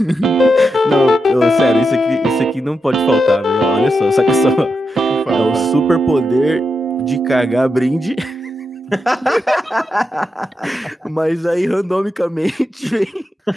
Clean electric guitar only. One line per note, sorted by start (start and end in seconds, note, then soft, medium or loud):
0.23 0.46 C4 medium
0.23 0.47 F4 medium
0.23 0.47 A4 medium
0.91 1.14 C4 medium
0.91 1.14 F4 medium
0.91 1.14 A4 medium
1.59 1.82 C4 medium
1.59 1.82 E4 medium
1.59 1.82 G4 medium
2.25 2.49 C4 medium
2.25 2.49 E4 medium
2.25 2.49 A#4 medium
2.93 3.17 C4 medium
2.93 3.17 F4 medium
2.93 3.18 A4 medium
3.61 3.85 C4 medium
3.61 3.85 F4 medium
3.61 3.86 A4 medium
4.28 4.52 C4 medium
4.28 4.52 E4 medium
4.28 4.53 G4 medium
4.97 5.21 C4 medium
4.97 5.21 E4 medium
4.97 5.21 G4 loud
5.29 9.35 C4 medium
5.29 9.37 F4 medium
5.33 9.39 A4 medium